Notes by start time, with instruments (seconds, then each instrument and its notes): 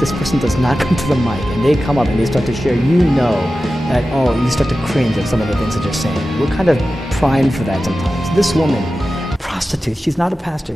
Already playing: fingered electric bass C2, distorted electric guitar F2 C3 F3, overdriven electric guitar F2 C3, clean electric guitar F4 G#4, lead electric guitar D#5
0.00 overdriven electric guitar F3 G#3 C4 G#4
0.15 distorted electric guitar F2 C3 F3, overdriven electric guitar F3 G#3 C4 G#4, lead electric guitar C#5, clean electric guitar G5, crash
0.31 distorted electric guitar C3 F3, overdriven electric guitar F3 G#3 C4 G#4
0.46 fingered electric bass F1, overdriven electric guitar F2 C3 F3 G#3 C4 G#4, distorted electric guitar F2 C3, clean electric guitar F4, lead electric guitar C5, kick, crash
0.51 distorted electric guitar F3
0.78 distorted electric guitar F2 C3, overdriven electric guitar F3 G#3 C4 G#4, crash
0.82 distorted electric guitar F3
0.94 distorted electric guitar C3 F3, overdriven electric guitar F3 G#3 C4 G#4
1.09 overdriven electric guitar F2 C3 F3 G#3 C4 G#4, clean electric guitar G#4, snare, crash
1.42 distorted electric guitar F2 C3 F3, overdriven electric guitar F3 G#3 C4 G#4, kick, crash
1.58 distorted electric guitar C3 F3, overdriven electric guitar F3 G#3 C4 G#4
1.73 fingered electric bass C2, distorted electric guitar F2 C3 F3, clean electric guitar A#4, kick, crash
1.89 distorted electric guitar C3 F3, overdriven electric guitar F3 G#3 C4 G#4
2.04 fingered electric bass C2, distorted electric guitar F2 C3 F3, overdriven electric guitar F3 G#3 C4 G#4, clean electric guitar G#4, kick, crash
2.21 distorted electric guitar C3 F3, snare
2.36 distorted electric guitar F2 C3 F3, overdriven electric guitar F2 C3 F3 G#3 C4 G#4, snare, crash
2.53 overdriven electric guitar F3 G#3 C4 G#4
2.67 distorted electric guitar F2 C3 F3, overdriven electric guitar F3 G#3 C4 G#4, clean electric guitar G4, crash
2.83 distorted electric guitar F3, overdriven electric guitar F3 G#3 C4 G#4
2.87 distorted electric guitar C3
2.99 fingered electric bass D#2, distorted electric guitar D#3 A#3 D#4, overdriven electric guitar D#3 A#3 C#4 G4, lead electric guitar G#4, clean electric guitar G5, kick, crash
3.31 distorted electric guitar D#3 A#3 D#4, overdriven electric guitar D#3 A#3 C#4 G4, crash
3.46 distorted electric guitar A#3 D#4, overdriven electric guitar A#3 C#4 G4
3.63 overdriven electric guitar D#3 A#3 C#4 G4, snare, crash
3.94 distorted electric guitar D#3 A#3 D#4, overdriven electric guitar D#3 A#3 C#4 G4, kick, crash
4.10 overdriven electric guitar A#3 C#4 G4, distorted electric guitar A#3 D#4
4.25 fingered electric bass A#1, distorted electric guitar D#3 A#3 D#4, clean electric guitar A#4, lead electric guitar D#5, kick, crash
4.41 overdriven electric guitar A#3 C#4 G4, distorted electric guitar A#3 D#4
4.58 fingered electric bass A#1, distorted electric guitar D#3 A#3 D#4, overdriven electric guitar D#3 A#3 C#4 G4, kick, crash
4.73 distorted electric guitar A#3 D#4, lead electric guitar C#5
4.88 overdriven electric guitar D#3 A#3 C#4 G4, distorted electric guitar D#3 A#3, lead electric guitar D#5, snare, crash
4.93 distorted electric guitar D#4
5.05 overdriven electric guitar A#3 C#4 G4
5.20 distorted electric guitar D#3 A#3 D#4, overdriven electric guitar D#3 A#3 C#4 G4, clean electric guitar G4, crash
5.36 overdriven electric guitar A#3 C#4 G4, distorted electric guitar A#3 D#4, lead electric guitar F5
5.52 fingered electric bass D#2, distorted electric guitar D#3 A#3 D#4, overdriven electric guitar D#3 A#3 C#4 G4, clean electric guitar G4, lead electric guitar D#5, kick, crash
5.84 distorted electric guitar D#3 A#3 D#4, overdriven electric guitar D#3 A#3 C#4 G4, lead electric guitar C#5, crash
6.00 overdriven electric guitar A#3 C#4 G4, distorted electric guitar A#3 D#4
6.16 overdriven electric guitar D#3 A#3 C#4 G4, snare, crash
6.47 distorted electric guitar D#3 A#3 D#4, overdriven electric guitar D#3 A#3 C#4 G4, kick, crash
6.63 overdriven electric guitar A#3 C#4 G4, distorted electric guitar A#3 D#4
6.78 fingered electric bass A#1, distorted electric guitar D#3 A#3 D#4, clean electric guitar A#4, kick, crash
6.95 overdriven electric guitar A#3 C#4 G4, distorted electric guitar A#3 D#4
7.10 fingered electric bass A#1, overdriven electric guitar D#3 A#3 C#4 G4, distorted electric guitar D#3 A#3, kick, crash
7.14 distorted electric guitar D#4
7.26 distorted electric guitar A#3 D#4
7.42 fingered electric bass D#2, overdriven electric guitar D#3 A#3 C#4 G4, distorted electric guitar D#3 A#3, snare, crash
7.46 distorted electric guitar D#4
7.58 overdriven electric guitar A#3 C#4 G4
7.73 fingered electric bass F2, overdriven electric guitar D#3 A#3 C#4 G4, distorted electric guitar D#3 A#3 D#4, clean electric guitar G4, lead electric guitar C5, crash
7.89 overdriven electric guitar A#3 C#4 G4, distorted electric guitar A#3 D#4
8.05 distorted electric guitar F2 C3 F3, overdriven electric guitar F2 C3 F3 G#3 C4 G#4, fingered electric bass F2, clean electric guitar F4, kick, crash
8.36 distorted electric guitar F2 C3 F3, overdriven electric guitar F3 G#3 C4 G#4, crash
8.51 distorted electric guitar C3 F3, overdriven electric guitar F3 G#3 C4 G#4
8.62 lead electric guitar A#4
8.69 overdriven electric guitar F2 C3 F3 G#3 C4 G#4, clean electric guitar G#4, snare, crash
8.99 distorted electric guitar F2 C3 F3, overdriven electric guitar F3 G#3 C4 G#4, lead electric guitar D#5, kick, crash
9.16 distorted electric guitar C3 F3, overdriven electric guitar F3 G#3 C4 G#4
9.31 fingered electric bass C2, distorted electric guitar F2, clean electric guitar A#4, lead electric guitar F5, kick, crash